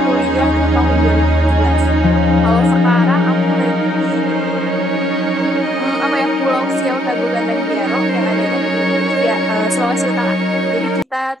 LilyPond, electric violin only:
\new Staff \with { instrumentName = "Electric violin" } { \time 3/4 \key ees \minor \tempo 4 = 65 r2. | bes'4. c''8 des''4 | ees''4 r4. des''16 c''16 | des''2 des''8. bes'16 | }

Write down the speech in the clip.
kuliah itu tahun 2017. Kalau sekarang aku lagi di hmm, apa ya Pulau Siau Tagulandang Biaro yang adanya di Sia, uh, Sulawesi Utara. Jadi kita